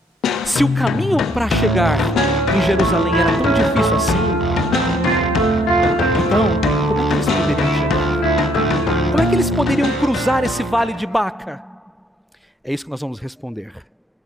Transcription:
0.24 snare
0.55 high tom
0.87 mid tom
1.19 floor tom
1.51 A1 A2, kick, floor tom
1.84 A1
1.99 floor tom
2.16 D2 C#4, snare
2.47 A1 E4, floor tom
2.79 A1 A3, kick, floor tom
3.12 A1 E4
3.28 floor tom
3.44 A1 C#4, mid tom
3.60 floor tom
3.76 A1 A3, mid tom
4.08 F1 F3, kick, floor tom
4.39 F1
4.56 floor tom
4.72 A1 C4, snare
5.04 F1 F4, floor tom
5.35 F1 A3, kick, floor tom
5.67 F1 F4
5.83 floor tom
5.99 F1 C4, mid tom
6.15 floor tom
6.31 F1 A3, mid tom
6.63 D2 D3, kick, floor tom
6.95 D2
7.11 floor tom
7.27 G2 A3, snare
7.58 D2 E4, floor tom
7.91 D2 F3, kick, floor tom
8.22 D2 E4
8.38 floor tom
8.54 D2 A3, mid tom
8.70 floor tom
8.86 D2 F3, mid tom
9.18 A#1 A#2, kick, floor tom
9.51 A#1
9.66 floor tom
9.81 D2 C4, snare
10.14 A#1 D4, floor tom
10.45 A#1 F3, kick, floor tom
10.78 A#1 D4, mid tom
10.94 floor tom
11.09 A#1 C4
11.25 floor tom
11.41 A#1 F3, mid tom
11.57 mid tom

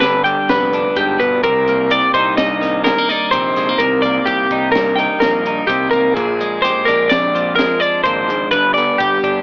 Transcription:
Already playing: G1 G2 G3 B3 D4 G4
0.01 D3 B4, snare, closed hi-hat
0.24 G3 G5, closed hi-hat
0.49 F1 B3 B4, snare, closed hi-hat
0.73 D4, closed hi-hat
0.96 G1 G#2 G4, kick, closed hi-hat
1.19 G1 B2 B4, kick, closed hi-hat
1.44 C2 C3 A#4, kick, closed hi-hat
1.68 A#3, closed hi-hat
1.91 G4 D5, closed hi-hat
2.14 C2 D#4 C5, kick, closed hi-hat
2.37 G2 D#5, snare, closed hi-hat
2.61 D#3, snare, closed hi-hat
2.84 G#3 A#4, snare, closed hi-hat
2.98 A#3
3.09 D#4 D5, snare, closed hi-hat
3.31 A#1 C3 C5, kick, closed hi-hat
3.56 G#3, snare, closed hi-hat
3.69 A#3
3.78 C2 C3 A#4, kick, closed hi-hat
4.02 A#3 D5, closed hi-hat
4.26 C2 G4, kick, snare, closed hi-hat
4.51 C2 D#4, kick, closed hi-hat
4.72 A#4, snare, closed hi-hat
4.76 G2
4.96 D#3 G5, closed hi-hat
5.20 A#1 A#3 A#4, snare, closed hi-hat
5.45 D#4, closed hi-hat
5.67 C2 C3 G4, kick, closed hi-hat
5.90 C2 A#3 A#4, kick, closed hi-hat
6.14 A#1 A#2 G#4, kick, closed hi-hat
6.41 G#3, closed hi-hat
6.62 G4 C5, snare, closed hi-hat
6.85 A#1 D4 A#4, kick, snare, closed hi-hat
7.10 F2 D5, snare, closed hi-hat
7.35 F3, closed hi-hat
7.56 G#3 A#4, snare, closed hi-hat
7.80 D4 D5, closed hi-hat
8.04 G#1 A#2 C5, kick, closed hi-hat
8.28 G#2, closed hi-hat
8.51 G1 G2 B4, kick, closed hi-hat
8.74 D5, closed hi-hat
8.78 B3
8.98 G1 G4, kick, closed hi-hat
9.23 G1 D4, kick, closed hi-hat

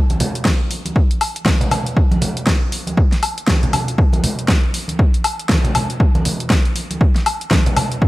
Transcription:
0.10 closed hi-hat, high conga
0.20 open hi-hat, low conga
0.35 closed hi-hat
0.45 kick, snare
0.71 open hi-hat
0.85 closed hi-hat, high conga
0.96 kick
1.11 closed hi-hat
1.21 open hi-hat, high woodblock
1.36 closed hi-hat
1.45 kick, snare, high conga
1.61 closed hi-hat, low conga
1.71 open hi-hat, low conga, high woodblock
1.86 closed hi-hat
1.97 kick
2.11 closed hi-hat, high conga
2.21 open hi-hat, low conga
2.37 closed hi-hat
2.47 kick, snare
2.72 open hi-hat
2.87 closed hi-hat, high conga
2.97 kick
3.12 snare, closed hi-hat
3.23 open hi-hat, high woodblock
3.38 closed hi-hat
3.47 kick, snare, high conga
3.63 closed hi-hat, low conga
3.73 open hi-hat, low conga, high woodblock
3.88 closed hi-hat
3.98 kick
4.13 closed hi-hat, high conga
4.24 open hi-hat, low conga
4.39 closed hi-hat
4.48 kick, snare
4.74 open hi-hat
4.88 closed hi-hat, high conga
4.99 kick
5.14 closed hi-hat
5.24 open hi-hat, high woodblock
5.39 closed hi-hat
5.49 kick, snare, high conga
5.64 closed hi-hat, low conga
5.75 open hi-hat, low conga, high woodblock
5.90 closed hi-hat
6.00 kick
6.15 closed hi-hat, high conga
6.25 open hi-hat, low conga
6.40 closed hi-hat
6.50 kick, snare
6.66 closed hi-hat
6.76 open hi-hat
6.91 closed hi-hat, high conga
7.01 kick
7.15 snare, closed hi-hat
7.26 open hi-hat, high woodblock
7.41 closed hi-hat
7.51 kick, snare, high conga
7.66 closed hi-hat, low conga
7.76 open hi-hat, low conga, high woodblock
7.92 closed hi-hat
8.02 kick

